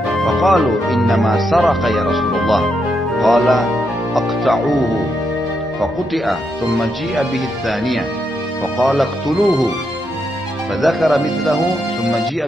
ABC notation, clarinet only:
X:1
M:6/8
L:1/16
Q:3/8=78
K:Eb
V:1 name="Clarinet"
c3 d c2 B3 A G2 | c3 e d2 c3 B A2 | B3 c B2 A2 G2 F2 | E8- E2 z2 |
z12 | z12 | z12 | z12 |]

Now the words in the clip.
faqalu innama saraqa ya Rasulullah qala aqta'uhu فقطع ثم جيء به الثانية فقال اقتلوه فذكر مثله ثم جيء